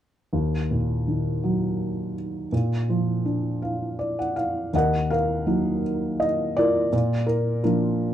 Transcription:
0.33 D#2
0.71 A#2
1.08 D#3
1.44 F#3
2.52 A#2
2.89 F3
3.25 D4
3.62 F5
3.99 D5
4.19 F#5
4.36 F5
4.73 D#2 A#4 D#5 F#5
5.10 A#4 F5
5.47 F#3 A#3 D#4
6.20 D#5
6.57 F4 A#4 D5
6.92 A#2
7.26 A#4
7.64 F3 A#3 D4 F4 A#4

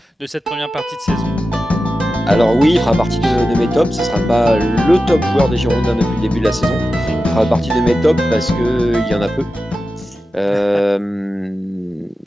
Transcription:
0.46 A4
0.78 B4
1.08 A1 A2 G3 C4 E4 G4 C5 E5 A5, pandeiro
1.23 G3 C4 E4 C5 E5 A5, pandeiro
1.38 muted cavaquinho stroke, pandeiro
1.52 C5 D5 E5 A5, pandeiro
1.70 A1 E3 G3 C4 E4, pandeiro
1.85 C5 E5 A5, pandeiro
2.00 G3 C4 E4 G4 C5 E5 A5, pandeiro
2.14 A1 C5 E5 A5, pandeiro
2.31 A1 A2 F3 C4 F4 A4 B4 C5 F5, pandeiro
2.46 A4 C5 F5, pandeiro
2.61 F3 C4 F4 A4, muted cavaquinho stroke, pandeiro
2.76 C2 A4 B4 C5 F5, pandeiro
2.93 A1 A2 F4, pandeiro
3.09 F3 C4 F4 A4 C5 F5, pandeiro
3.23 F4 G4 A4 C5 F5, pandeiro
3.38 G3 D4 F4 A4 C5 F5, pandeiro
3.55 B1 B2 D4 G4 B4 F5, pandeiro
3.71 G3 D4 F4 G4 B4 F5, pandeiro
3.85 muted cavaquinho stroke, pandeiro
3.98 G4 B4 F5, pandeiro
4.16 B1 B2 G3 D4 F4, pandeiro
4.31 G4 B4 F5, pandeiro
4.45 G3 D4 F4 G4 A4 B4 F5, pandeiro
4.60 B1 G4 B4 F5, pandeiro
4.77 C2 C3 G3 B3 E4 G4 B4 C5 G5, pandeiro
4.93 B4 C5 G5, pandeiro
5.08 G3 B3 E4 F4, muted cavaquinho stroke, pandeiro
5.22 G2 G4 B4 C5 G5, pandeiro
5.39 C2 G2 A4, pandeiro
5.55 G3 B3 E4 B4 C5 G5, pandeiro
5.69 E4 B4 C5 G5, pandeiro
5.84 F#3 A3 D#4 B4 C5 G5, pandeiro
6.01 B1 B2 D#4 A4 B4 D#5, pandeiro
6.17 F#3 A3 D#4 A4 B4 D#5, pandeiro
6.31 F#3 A3 D#4, muted cavaquinho stroke, pandeiro
6.45 A4 B4 D#5, pandeiro
6.63 B1 F#2 D#5, pandeiro
6.79 F#3 A3 D#4 A4 B4 D#5, pandeiro
6.93 D#4 A4 B4 D#5 E5, pandeiro
7.07 D#2 A4 B4 D#5, pandeiro
7.24 E2 E3 B3 E4 G#4 B4 E5, pandeiro
7.41 G#4 B4 E5, pandeiro
7.55 muted cavaquinho stroke, pandeiro
7.69 B1 G#4 B4 E5 A5, pandeiro
7.87 E2 B2 B3 E4 G#4 B4, pandeiro
8.03 G#4 B4 E5, pandeiro
8.17 E4 G#4 B4 C5 E5, pandeiro
8.32 E3 C4 E4 G#4 B4 E5, pandeiro
8.48 A1 A2 E4 A4 C5 E5, pandeiro
8.64 E3 C4 E4 A4 C5 E5, pandeiro
8.79 muted cavaquinho stroke, pandeiro
8.93 A4 C5 E5, pandeiro
9.10 A1 E3 C4 E4, pandeiro
9.25 A4 C5 E5, pandeiro
9.38 E3 C4 E4 A4 C5 E5, pandeiro
9.53 A1 A4 B4 C5 E5, pandeiro
9.70 A1 A2 E3 C4 E4 A4 C5 E5, pandeiro
9.87 A4 C5 E5, pandeiro
10.00 E3 C4 E4, muted cavaquinho stroke, pandeiro
10.15 E2 A4 C5 E5, pandeiro
10.33 A1 E3, pandeiro
10.49 E3 C4 E4 A4 C5 E5, pandeiro
10.62 G1 E4 A4 C5 E5, pandeiro
10.77 A1 E3 C4 E4 A4 C5 E5, pandeiro

